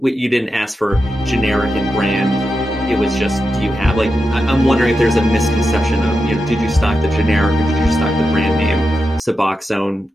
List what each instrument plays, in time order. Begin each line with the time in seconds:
0.92 cello section C2, double bass section C2, viola section C4 D#4, violin section G4 G5, taiko
3.85 cello section D2, double bass section D2, viola section A#3 F4, violin section A#4 G#5, taiko
6.75 cello section D#2, double bass section D#2, viola section A#3 D#4, violin section A#4 G5, taiko
7.85 taiko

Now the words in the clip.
you didn't ask for generic and brand it was just, do you have like? I, am wondering if there's a misconception of, you know, did you stock the generic or did you stock the brand name Suboxone?